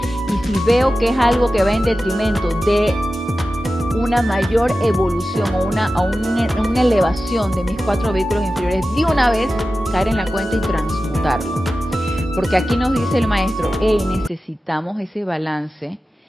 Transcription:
Already playing: B3 D4 F#4 A4 C#5 B5
0.03 A1, cross-stick, open hi-hat, shaker
0.18 shaker
0.29 B1, kick, snare, shaker
0.43 snare, shaker
0.55 C#2 C#6, snare, open hi-hat, shaker
0.69 B1, snare, shaker
0.79 F#1 A3 E4 F#4 G#4 C#5, kick, shaker
0.96 shaker
1.06 open hi-hat, shaker
1.20 F#1 A3 E4 F#4 G#4 C#5, shaker
1.32 kick, clap, shaker
1.47 shaker
1.58 F#1 E6, open hi-hat, shaker
1.73 kick, shaker
1.84 A1 F#6, kick, shaker
1.99 cross-stick, shaker
2.09 A3 E4 F#4 G#4 C#5, open hi-hat, shaker
2.25 F#1, shaker
2.36 F#1 C#6, kick, clap, shaker
2.50 cross-stick, shaker
2.61 A1 D6, open hi-hat, shaker
2.76 shaker
2.86 E2 B3 D4 E4 A4 D5, kick, shaker
3.03 shaker
3.13 open hi-hat, shaker
3.28 E2, shaker
3.39 kick, clap, shaker
3.54 shaker
3.64 E2 B3 D4 E4 A4 B4 E6, cross-stick, open hi-hat, shaker
3.80 D6, kick, shaker
3.91 E6, kick, shaker
4.06 shaker
4.17 C#2 A6, cross-stick, open hi-hat, shaker
4.32 shaker
4.43 D2, kick, clap, shaker
4.57 shaker
4.67 F#2 A#3 D4 E4 F#4 C#5 C#6, open hi-hat, shaker
4.83 E2, shaker
4.94 F#2, kick, shaker
5.10 shaker
5.20 open hi-hat, shaker
5.34 F#2 A#3 D4 E4 F#4 C#5, shaker
5.46 kick, clap, shaker
5.61 shaker
5.72 F#2 E6, open hi-hat, shaker
5.87 kick, shaker
5.97 E2 F#6, kick, shaker
6.13 cross-stick, shaker
6.22 A#3 D4 E4 F#4 E5, open hi-hat, shaker
6.38 C#2, shaker
6.49 C#2 D6, kick, clap, shaker
6.64 cross-stick, shaker
6.74 B1 B3 D4 F#4 A4 C#5 C#6, open hi-hat, shaker
6.90 shaker
7.01 B1, kick, shaker
7.16 shaker
7.27 open hi-hat, shaker
7.42 B1, shaker
7.53 kick, shaker
7.67 cross-stick, shaker
7.77 B1 B3 D4 F#4 A4 C#5 D6, cross-stick, open hi-hat, shaker
7.94 kick, shaker
8.04 A5, kick, shaker
8.20 shaker
8.30 A1, cross-stick, open hi-hat, shaker
8.45 shaker
8.56 B1, kick, clap, shaker
8.71 shaker
8.82 C#2 C#6, open hi-hat, shaker
8.97 B1, shaker
9.07 F#1 A3 E4 F#4 G#4 C#5, kick, low conga, shaker
9.24 shaker
9.34 open hi-hat, shaker
9.48 F#1 G#3 E4 F#4 G#4 E5, shaker
9.54 A3
9.60 kick, clap, high bongo, shaker
9.75 shaker
9.86 F#1 E6, open hi-hat, shaker
10.01 kick, shaker
10.11 A1 F#6, kick, low conga, shaker
10.27 cross-stick, shaker
10.36 A3 E4 F#4 G#4 C#5, open hi-hat, shaker
10.52 F#1, low bongo, shaker
10.63 F#1 C#6, kick, clap, high bongo, shaker
10.78 cross-stick, shaker
10.89 A1 D6, open hi-hat, low conga, shaker
11.04 low bongo, shaker
11.14 E2 B3 D4 E4 A4 D5, kick, low conga, shaker
11.30 shaker
11.41 open hi-hat, shaker
11.56 E2, shaker
11.66 kick, clap, high bongo, shaker
11.81 shaker
11.91 E2 B3 D4 E4 A4 B4 E6, cross-stick, open hi-hat, shaker
12.07 kick, shaker
12.18 kick, low conga, shaker
12.33 shaker
12.44 C#2 F#6, cross-stick, open hi-hat, shaker
12.59 low bongo, shaker
12.70 D2 E6, kick, clap, high bongo, shaker
12.85 shaker
12.95 F#2 A#3 D4 E4 F#4 C#5 C#6, open hi-hat, low conga, shaker
13.11 E2, low bongo, shaker
13.22 F#1, kick, low conga, shaker
13.37 shaker
13.48 open hi-hat, shaker
13.62 F#1 A#3 D4 E4 F#4 G#4, shaker
13.73 kick, clap, high bongo, shaker
13.88 shaker
13.99 F#1 E6, open hi-hat, shaker
14.14 kick, shaker

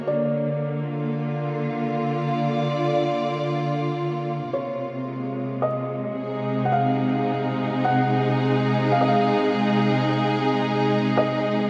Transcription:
Already playing: A#3
0.06 D3 D5
0.80 F4
2.06 D5
4.48 C3
4.53 C#5
5.02 G#3
5.62 D#5
6.12 G#4
6.27 D#4
6.65 F#5
6.72 F5
7.85 F#5
8.92 F5
9.01 D#5
9.08 F5
11.17 D#5

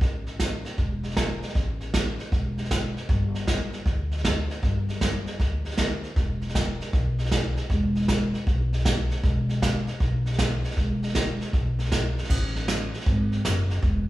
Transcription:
0.01 A1, kick, snare
0.27 snare
0.40 kick, snare, hi-hat pedal
0.65 snare
0.78 E1, kick, snare
1.03 snare
1.10 snare
1.17 kick, snare, hi-hat pedal
1.42 snare
1.49 snare
1.55 A1, kick, snare
1.81 snare
1.94 kick, snare, hi-hat pedal
2.19 snare
2.32 E1, kick, snare
2.58 snare
2.65 snare
2.71 kick, snare, hi-hat pedal
2.97 snare
3.09 G1, kick, snare
3.35 snare
3.47 kick, snare, hi-hat pedal
3.73 snare
3.86 D2, kick, snare
4.12 snare
4.18 snare
4.24 kick, snare, hi-hat pedal
4.50 snare
4.63 G1, kick, snare
4.89 snare
4.95 snare
5.01 kick, snare, hi-hat pedal
5.26 snare
5.40 D2, kick, snare
5.65 snare
5.71 snare
5.77 kick, snare, hi-hat pedal
6.04 snare
6.16 E1, kick, snare
6.42 snare
6.49 snare
6.55 kick, snare, hi-hat pedal
6.81 snare
6.93 B1, kick, snare
7.18 snare
7.25 snare
7.31 kick, snare, hi-hat pedal
7.56 snare
7.70 E1, kick, snare
7.95 snare
8.02 snare
8.08 kick, snare, hi-hat pedal
8.34 snare
8.47 B1, kick, snare
8.73 snare
8.79 snare
8.85 kick, snare, hi-hat pedal
9.10 snare
9.23 E1, kick, snare
9.49 snare
9.62 kick, snare, hi-hat pedal
9.87 snare
10.00 B1, kick, snare
10.26 snare
10.33 snare
10.39 kick, snare, hi-hat pedal
10.64 snare
10.71 snare
10.77 E1, kick, snare
11.03 snare
11.09 snare
11.15 kick, snare, hi-hat pedal
11.41 snare
11.53 B1, kick, snare
11.79 snare
11.85 snare
11.92 kick, snare, hi-hat pedal
12.18 snare
12.24 snare
12.29 A1, kick, snare, crash
12.55 snare
12.68 snare, hi-hat pedal
12.94 snare
13.01 snare
13.06 G#1, kick, snare
13.32 snare
13.45 F#1, snare, hi-hat pedal
13.70 snare
13.82 E1, kick, snare

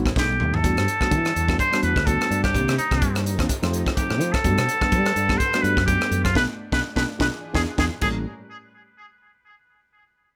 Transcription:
Already playing: A1
0.06 kick, cross-stick
0.16 B1 G3 A3 B3 D#4 G4 A4, kick, snare
0.40 D#2, mid tom
0.54 A4, floor tom
0.63 E2 E3 G3 A3 B3 D4 F#4 A4, kick, closed hi-hat
0.77 G2, cross-stick, closed hi-hat
0.88 closed hi-hat
1.01 G3 A3 B3 D4 F#4, muted fretless electric bass stroke, kick, cross-stick
1.11 E3, kick, closed hi-hat
1.25 cross-stick, closed hi-hat
1.36 E2, closed hi-hat
1.48 G3 A3 B3 D4 F#4, kick, cross-stick
1.59 D4 F#4 C5, kick, closed hi-hat
1.72 G3 A3 B3 D4 F#4, cross-stick, closed hi-hat
1.83 E2 B4, closed hi-hat
1.96 D2, kick, cross-stick
2.06 G3 A3 B3 D4 F#4 A4, kick, closed hi-hat
2.21 cross-stick, closed hi-hat
2.31 G2, closed hi-hat
2.44 G4, kick, cross-stick, closed hi-hat
2.54 C2 C3 D#3 G3 A#3 C4 D4 D#4 G4, kick, closed hi-hat
2.68 C3, cross-stick, closed hi-hat
2.78 D#4, muted fretless electric bass stroke, closed hi-hat
2.91 C2 D#3 A#3 C4 D4 F4, kick, cross-stick, closed hi-hat
3.02 G2, kick, closed hi-hat
3.14 D4 A4, cross-stick, closed hi-hat
3.26 closed hi-hat
3.39 E2 D#3 A#3 C4 D4 F4, kick, cross-stick, closed hi-hat
3.49 F3 D#4 G4 A4, muted fretless electric bass stroke, kick, closed hi-hat
3.62 F2 F3 A3 C4 D#4 F4, cross-stick, closed hi-hat
3.73 closed hi-hat
3.86 kick, cross-stick
3.97 F3 A3 C4 D#4 G4 A4, kick, closed hi-hat
4.10 A2, cross-stick
4.21 F3, closed hi-hat
4.32 A4, muted fretless electric bass stroke, kick, cross-stick, closed hi-hat
4.44 G2 G3 A3 B3 D4 F#4 B4 F#5, kick, closed hi-hat
4.58 B2, cross-stick, closed hi-hat
4.69 F#4, closed hi-hat
4.81 G3 A3 B3 D4 A4, muted fretless electric bass stroke, kick, cross-stick
4.92 G3, kick, closed hi-hat
5.06 F#4, cross-stick, closed hi-hat
5.16 G2, closed hi-hat
5.29 G3 A3 B3 D4 G4, kick, cross-stick
5.38 F#4 C5, kick, closed hi-hat
5.53 G3 A3 B3 D4 F#4, cross-stick, closed hi-hat
5.62 G2 B4, closed hi-hat
5.77 F#2, kick, cross-stick
5.86 G3 A3 B3 D4 G4 A4, kick, closed hi-hat
6.01 cross-stick, closed hi-hat
6.11 F#2, closed hi-hat
6.24 F4, kick, cross-stick, closed hi-hat
6.35 B1 A3 B3 D4 F4 B4, kick, snare
6.72 B1 B3 D4 F4 B4, kick, snare
6.96 B1 B3 D4 F4 B4, kick, snare
7.19 B1 B3 D4 F4 B4, kick, snare
7.30 E3 F4 G#4
7.54 E2 B3 D4 E4 G#4, kick, snare
7.77 E2 B3 D4 E4 G#4, kick, snare
8.01 A1 A2 G3 A#3 C#4 E4 G#4 A4 A#4, kick, crash

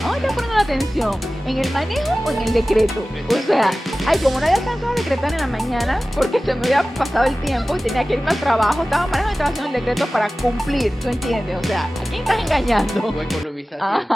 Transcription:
Already playing: E2 E3 B3 F#4 G4
0.29 B1, snare, closed hi-hat, low woodblock
0.39 closed hi-hat, ride
0.50 E1
0.60 open hi-hat
0.80 E1 B4, kick, closed hi-hat, ride
1.01 closed hi-hat, low woodblock
1.13 kick, closed hi-hat
1.22 G1 G3 B3 E4 F#4, closed hi-hat, ride
1.64 E2, snare, closed hi-hat, ride
1.75 low woodblock
1.96 B1, closed hi-hat
2.05 A4, closed hi-hat, ride
2.17 E1, low woodblock
2.26 open hi-hat
2.38 E1, low woodblock
2.47 kick, closed hi-hat, ride
2.68 closed hi-hat, low woodblock
2.79 E1, kick, closed hi-hat
2.89 G3 B3 E4 F#4, closed hi-hat, ride
3.10 E1
3.30 snare, closed hi-hat, ride
3.63 snare, closed hi-hat, low woodblock
3.72 snare, closed hi-hat, ride
3.86 snare
3.93 G1, open hi-hat, low woodblock
4.00 snare
4.14 E1 E3 B3 F#4 G4, kick, closed hi-hat, ride, crash
4.35 closed hi-hat
4.46 kick, closed hi-hat
4.55 G1 G3 B3 E4 F#4, closed hi-hat, ride
4.67 low woodblock
4.97 E2, snare, closed hi-hat, ride
5.18 low woodblock
5.29 B1, closed hi-hat
5.39 closed hi-hat, ride
5.50 E1
5.60 open hi-hat, low woodblock
5.71 E1
5.80 kick, closed hi-hat, ride
6.01 closed hi-hat
6.12 E1, closed hi-hat
6.22 G3 B3 E4 F#4, closed hi-hat, ride
6.33 low woodblock
6.43 E1
6.64 E2, snare, closed hi-hat, ride
6.85 low woodblock
6.96 B1, closed hi-hat
7.05 closed hi-hat, ride
7.17 E1
7.26 open hi-hat, low woodblock
7.47 E1, kick, closed hi-hat, ride
7.68 closed hi-hat
7.79 kick, closed hi-hat
7.89 G1 G3 B3 E4 F#4, closed hi-hat, ride
8.00 low woodblock
8.30 E2, snare, closed hi-hat, ride
8.51 low woodblock
8.62 B1, closed hi-hat
8.72 closed hi-hat, ride
8.83 E1
8.93 open hi-hat, low woodblock
9.04 E1
9.14 kick, closed hi-hat, ride
9.35 closed hi-hat
9.46 E1, closed hi-hat
9.55 closed hi-hat, ride
9.67 low woodblock
9.76 E1
9.97 snare, closed hi-hat, ride
10.18 low woodblock
10.29 closed hi-hat
10.39 E1, closed hi-hat, ride
10.60 E1, open hi-hat, low woodblock
10.80 E1 B4, kick, closed hi-hat, ride
11.01 closed hi-hat
11.13 kick, closed hi-hat
11.22 G1 G3 B3 E4 F#4, closed hi-hat, ride
11.33 low woodblock
11.64 E2, snare, closed hi-hat, ride
11.85 low woodblock
11.96 B1, closed hi-hat
12.05 closed hi-hat, ride
12.17 E1
12.26 open hi-hat, low woodblock
12.38 E1
12.47 kick, closed hi-hat, ride
12.68 closed hi-hat
12.79 E1, closed hi-hat
12.89 G3 B3 E4 F#4, closed hi-hat, ride
13.00 low woodblock
13.10 E1
13.30 E2, snare, closed hi-hat, ride

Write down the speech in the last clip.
¿A dónde estás poniendo la atención? ¿En el manejo o en el decreto? O sea, ay, como no había alcanzado a decretar en la mañana, porque se me había pasado el tiempo y tenía que irme al trabajo, estaba manejando y estaba haciendo el decreto para cumplir, ¿tú entiendes? O sea, ¿a quién estás engañando? O economizar